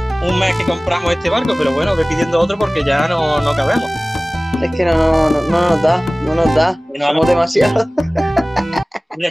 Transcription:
0.00 0.26 B1 medium
0.00 0.13 A4 medium
0.10 0.28 G4 medium
0.10 0.32 G4 medium
0.10 high conga soft
0.28 0.56 A1 loud
0.28 0.66 E4 medium
0.28 0.49 B4 loud
0.28 high bongo medium
0.28 high conga soft
0.48 0.85 A4 medium
0.48 high bongo soft
0.48 high conga soft
0.58 0.85 E2 medium
0.68 0.86 G4 medium
0.68 high bongo medium
0.68 high conga medium
0.87 1.05 A2 medium
0.87 1.24 G4 medium
0.87 1.24 A4 medium
0.87 high bongo soft
0.87 high conga soft
1.06 1.25 E2 medium
1.06 high bongo medium
1.06 high conga soft
1.25 1.81 E2 medium
1.25 1.63 E4 medium
1.25 1.44 A4 medium
1.25 high conga soft
1.45 1.86 C5 loud
1.45 high bongo medium
1.45 low bongo medium
1.45 high conga medium
1.64 2.02 B4 medium
1.64 high bongo soft
1.64 high conga medium
1.83 2.11 E1 medium
1.83 2.34 B4 loud
1.83 high bongo medium
1.83 high conga soft
2.03 2.40 G4 medium
2.03 high conga soft
2.12 2.40 B1 medium
2.22 high bongo medium
2.22 high conga medium
2.41 2.60 E2 medium
2.41 2.60 E4 medium
2.41 high conga soft
2.41 low conga medium
2.60 2.79 B1 medium
2.60 2.79 G4 medium
2.60 2.83 D5 loud
2.60 high bongo medium
2.60 high conga soft
2.79 3.35 B1 medium
2.79 3.17 E5 medium
2.79 3.19 E5 loud
2.79 high conga soft
2.99 high bongo medium
2.99 low bongo medium
2.99 high conga soft
3.18 3.37 G4 medium
3.18 3.40 F#5 loud
3.18 high conga soft
3.37 3.65 A1 loud
3.37 3.75 E4 medium
3.37 3.59 E5 loud
3.37 high bongo medium
3.37 high conga soft
3.57 4.73 G5 loud
3.57 high bongo soft
3.57 high conga soft
3.66 3.94 E2 medium
3.76 3.95 G4 medium
3.76 high bongo medium
3.76 high conga medium
3.95 4.13 A2 medium
3.95 4.33 A4 medium
3.95 high bongo soft
3.95 high conga soft
4.14 4.33 E2 medium
4.14 high bongo medium
4.14 high conga soft
4.33 4.89 E2 medium
4.33 4.71 E4 medium
4.33 high conga soft
4.53 high bongo medium
4.53 low bongo medium
4.53 high conga medium
4.72 5.10 B4 medium
4.72 high bongo soft
4.91 5.19 E1 loud
4.91 5.10 B4 loud
4.91 high bongo medium
4.91 high conga soft
5.11 5.48 G4 medium
5.11 5.52 D5 loud
5.11 high conga soft
5.20 5.48 B1 medium
5.30 high bongo medium
5.30 high conga medium
5.49 5.68 E2 medium
5.49 5.68 E4 medium
5.49 5.88 B4 loud
5.49 high conga soft
5.49 low conga medium
5.68 5.87 B1 medium
5.68 5.88 G4 medium
5.68 high bongo medium
5.68 high conga soft
5.68 low conga medium
5.88 6.43 B1 medium
5.88 6.30 A4 medium
5.88 6.25 E5 medium
5.88 high conga soft
6.07 high bongo medium
6.07 low bongo medium
6.07 high conga soft
6.26 6.45 G4 medium
6.26 6.47 G4 medium
6.26 high conga soft
6.45 6.60 A1 loud
6.45 6.58 E4 medium
6.45 6.58 G4 loud
6.45 6.58 A4 loud
6.45 6.56 C5 medium
6.45 low bongo loud
6.45 high conga loud
7.22 7.37 A1 medium
7.22 7.35 E4 medium
7.22 7.35 G4 medium
7.22 7.35 A4 medium
7.22 7.33 C5 medium
7.22 low bongo loud
7.22 high conga loud
7.61 7.75 A1 medium
7.61 7.73 E4 medium
7.61 7.73 G4 loud
7.61 7.73 A4 medium
7.61 7.71 C5 loud
7.61 low bongo loud
7.61 high conga loud
7.99 8.27 E2 loud
7.99 high bongo medium
7.99 high conga soft
8.19 8.56 G4 medium
8.19 8.42 G4 medium
8.19 high conga soft
8.28 8.56 B1 medium
8.38 8.80 B4 medium
8.38 high bongo medium
8.38 high conga loud
8.57 8.75 E3 medium
8.57 8.76 E4 medium
8.57 high conga soft
8.57 low conga medium
8.76 8.83 B1 medium
8.76 8.83 G4 medium
8.76 high bongo medium
8.76 high conga soft

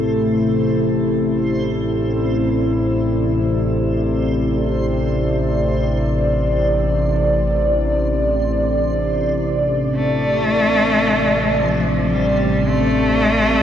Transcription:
0.00 13.62 A1 medium
0.00 13.62 C3 medium
0.00 9.89 A3 medium
0.00 12.89 E4 medium
0.00 13.62 A4 medium
0.00 1.50 C5 medium
0.00 9.92 C5 medium
1.21 13.62 D5 medium
9.93 11.63 A3 loud
9.93 13.62 C5 medium
10.44 13.62 C4 loud
11.25 13.62 G4 medium
11.61 12.15 F3 medium
12.13 12.70 G3 medium
12.67 13.62 A3 loud
12.67 13.62 E5 medium

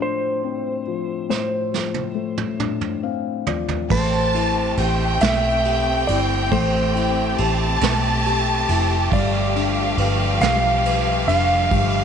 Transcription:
0.00 1.25 A2 medium
0.00 0.82 F3 soft
0.00 1.26 A3 soft
0.00 1.69 D4 soft
0.00 1.29 C5 medium
0.43 2.12 C4 soft
0.87 1.71 F3 soft
1.29 3.87 A2 medium
1.29 3.00 C5 medium
1.29 snare soft
1.72 3.43 F3 soft
1.72 snare medium
1.94 high tom soft
2.15 3.86 A3 soft
2.38 mid tom medium
2.59 3.87 D4 soft
2.59 mid tom medium
2.81 mid tom medium
3.03 3.88 C4 soft
3.03 3.44 F5 medium
3.47 3.89 F3 soft
3.47 3.88 D5 medium
3.47 floor tom medium
3.69 floor tom medium
3.90 4.74 A1 medium
3.90 6.49 A3 medium
3.90 5.21 A3 medium
3.90 9.08 C4 medium
3.90 12.04 G4 medium
3.90 5.26 C5 medium
3.90 4.74 A5 loud
3.90 kick loud
3.90 crash medium
4.35 6.05 E4 medium
4.35 ride soft
4.77 5.19 A1 medium
4.77 5.64 G4 medium
4.77 7.34 G5 loud
4.77 ride soft
5.20 6.04 B1 medium
5.20 6.51 A3 medium
5.20 6.07 E5 loud
5.20 snare loud
5.20 ride medium
5.65 7.35 G4 medium
5.65 ride soft
6.07 6.49 G1 medium
6.07 6.94 E4 medium
6.07 6.19 D5 medium
6.07 ride medium
6.51 7.34 A1 loud
6.51 12.04 A3 medium
6.51 7.81 A3 medium
6.51 7.78 C5 medium
6.51 kick loud
6.51 ride medium
6.95 8.65 E4 medium
6.95 ride soft
7.38 7.80 A1 medium
7.38 8.25 G4 medium
7.38 9.12 A5 loud
7.38 ride medium
7.81 8.64 B1 medium
7.81 9.08 A3 medium
7.81 snare loud
7.81 ride medium
8.25 9.10 G4 medium
8.25 ride soft
8.69 9.09 F1 medium
8.69 9.11 E4 medium
8.69 ride medium
9.11 9.94 G1 loud
9.11 12.04 F3 medium
9.11 10.41 G3 medium
9.11 10.46 D5 medium
9.11 12.04 F5 loud
9.11 kick loud
9.11 ride medium
9.56 11.25 D4 medium
9.56 ride soft
9.97 10.38 G1 loud
9.97 10.84 B4 medium
9.97 ride medium
10.41 11.24 B1 loud
10.41 11.69 G3 medium
10.41 11.24 F5 loud
10.41 snare loud
10.41 ride medium
10.85 12.04 B4 medium
10.85 ride soft
11.27 11.68 F1 medium
11.27 12.04 D4 medium
11.27 12.04 F5 loud
11.27 ride medium
11.71 12.04 G1 loud
11.71 12.04 G3 medium
11.71 kick loud
11.71 ride medium

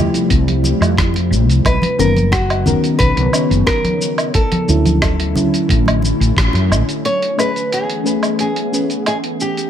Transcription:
0.00 1.62 C3 medium
0.00 1.62 F3 medium
0.00 1.63 G3 medium
0.00 1.61 A3 medium
0.00 1.62 A3 medium
0.00 1.62 E4 loud
0.00 1.63 E4 medium
0.00 1.64 G4 medium
0.14 closed hi-hat soft
0.14 cabasa soft
0.30 0.71 C2 loud
0.30 kick loud
0.30 closed hi-hat medium
0.30 cabasa soft
0.48 closed hi-hat soft
0.48 high conga medium
0.64 muted conga medium
0.64 cabasa medium
0.80 1.32 F2 medium
0.80 closed hi-hat soft
0.80 cabasa soft
0.80 low woodblock medium
0.98 kick loud
0.98 cross-stick medium
0.98 closed hi-hat medium
0.98 cabasa soft
1.14 closed hi-hat soft
1.14 muted conga medium
1.30 1.48 A1 loud
1.30 cabasa medium
1.48 1.59 C2 medium
1.48 closed hi-hat soft
1.48 cabasa soft
1.64 1.76 B1 loud
1.64 4.32 C#3 medium
1.64 4.32 F#3 medium
1.64 4.32 B3 medium
1.64 4.32 D#4 medium
1.64 1.99 B4 loud
1.64 4.32 A#5 medium
1.64 kick loud
1.64 closed hi-hat medium
1.64 cabasa soft
1.64 low woodblock medium
1.82 closed hi-hat soft
1.82 muted conga medium
1.82 high conga loud
1.98 2.73 F#1 medium
1.98 2.10 D#3 medium
1.98 2.10 B3 medium
1.98 2.10 C#4 medium
1.98 2.34 A#4 loud
1.98 2.10 A#4 medium
1.98 cabasa medium
2.16 closed hi-hat soft
2.16 high conga medium
2.16 cabasa soft
2.32 3.02 F#4 medium
2.32 kick medium
2.32 cross-stick loud
2.32 closed hi-hat medium
2.32 cabasa soft
2.50 closed hi-hat soft
2.50 low woodblock medium
2.66 3.29 D#3 medium
2.66 3.29 B3 medium
2.66 3.30 C#4 medium
2.66 3.30 A#4 loud
2.66 low conga loud
2.66 cabasa medium
2.84 closed hi-hat soft
2.84 cabasa soft
2.99 3.11 B1 medium
2.99 3.63 B4 loud
2.99 kick loud
2.99 closed hi-hat medium
2.99 muted conga medium
2.99 cabasa soft
3.16 3.27 B1 loud
3.16 closed hi-hat soft
3.16 high conga medium
3.32 4.32 D#3 medium
3.32 4.32 B3 medium
3.32 4.33 C#4 medium
3.32 4.33 C#5 medium
3.32 cabasa medium
3.32 low woodblock medium
3.50 3.61 F#1 medium
3.50 closed hi-hat soft
3.50 cabasa soft
3.67 4.34 A#4 loud
3.67 kick medium
3.67 cross-stick loud
3.67 closed hi-hat medium
3.67 cabasa soft
3.84 closed hi-hat soft
3.84 high conga medium
4.01 cabasa medium
4.18 closed hi-hat soft
4.18 cabasa soft
4.18 low woodblock medium
4.34 7.01 D3 medium
4.34 7.02 F#3 medium
4.34 7.01 A3 medium
4.34 7.02 C#4 medium
4.34 7.02 E4 medium
4.34 4.98 A4 medium
4.34 kick loud
4.34 closed hi-hat medium
4.34 cabasa soft
4.52 closed hi-hat soft
4.52 muted conga medium
4.52 high conga medium
4.68 5.43 D2 medium
4.68 5.32 D3 medium
4.68 5.32 F#3 medium
4.68 5.32 C#4 medium
4.68 5.32 E4 medium
4.68 cabasa medium
4.85 closed hi-hat soft
4.85 high conga medium
4.85 cabasa soft
5.02 kick loud
5.02 cross-stick loud
5.02 closed hi-hat medium
5.02 cabasa soft
5.02 low woodblock medium
5.20 closed hi-hat soft
5.34 7.01 D3 medium
5.34 7.02 F#3 medium
5.34 7.02 C#4 medium
5.34 7.03 E4 medium
5.34 low conga medium
5.34 cabasa medium
5.54 closed hi-hat soft
5.54 cabasa soft
5.69 6.10 A1 loud
5.69 kick loud
5.69 closed hi-hat medium
5.69 cabasa soft
5.86 closed hi-hat soft
5.86 high conga medium
5.86 low woodblock medium
6.02 muted conga medium
6.02 cabasa medium
6.20 6.31 A1 medium
6.20 closed hi-hat soft
6.20 cabasa soft
6.37 6.48 A1 medium
6.37 kick loud
6.37 cross-stick loud
6.37 closed hi-hat medium
6.37 cabasa soft
6.53 6.71 F#2 medium
6.53 closed hi-hat soft
6.53 muted conga medium
6.70 6.81 A1 medium
6.70 cabasa medium
6.70 low woodblock medium
6.89 closed hi-hat soft
6.89 cabasa soft
7.05 9.38 E3 medium
7.05 9.38 A3 medium
7.05 9.38 B3 medium
7.05 9.38 C#4 medium
7.05 9.38 G#4 medium
7.05 7.39 C#5 medium
7.05 closed hi-hat medium
7.05 cabasa soft
7.22 closed hi-hat soft
7.37 7.49 A3 medium
7.37 7.49 C#4 medium
7.37 7.49 G#4 medium
7.37 7.50 B4 medium
7.37 7.70 B4 medium
7.37 cabasa medium
7.37 low woodblock medium
7.56 closed hi-hat soft
7.56 cabasa soft
7.72 8.39 G#4 medium
7.72 closed hi-hat medium
7.72 cabasa soft
7.90 closed hi-hat soft
8.04 8.68 A3 medium
8.04 8.68 C#4 medium
8.04 8.69 G#4 medium
8.04 8.69 B4 medium
8.04 cabasa medium
8.23 closed hi-hat soft
8.23 cabasa soft
8.23 low woodblock medium
8.39 9.03 G#4 medium
8.39 closed hi-hat medium
8.39 cabasa soft
8.56 closed hi-hat soft
8.72 9.38 A3 medium
8.72 9.38 C#4 medium
8.72 9.38 G#4 medium
8.72 9.39 B4 medium
8.72 cabasa medium
8.90 closed hi-hat soft
8.90 cabasa soft
9.06 9.17 G#4 medium
9.06 closed hi-hat medium
9.06 cabasa soft
9.06 low woodblock medium
9.24 closed hi-hat soft
9.39 9.70 F3 medium
9.39 9.70 A3 medium
9.39 9.70 C4 medium
9.39 9.70 G4 medium
9.39 9.70 E5 medium
9.39 cabasa medium
9.57 closed hi-hat soft
9.57 cabasa soft

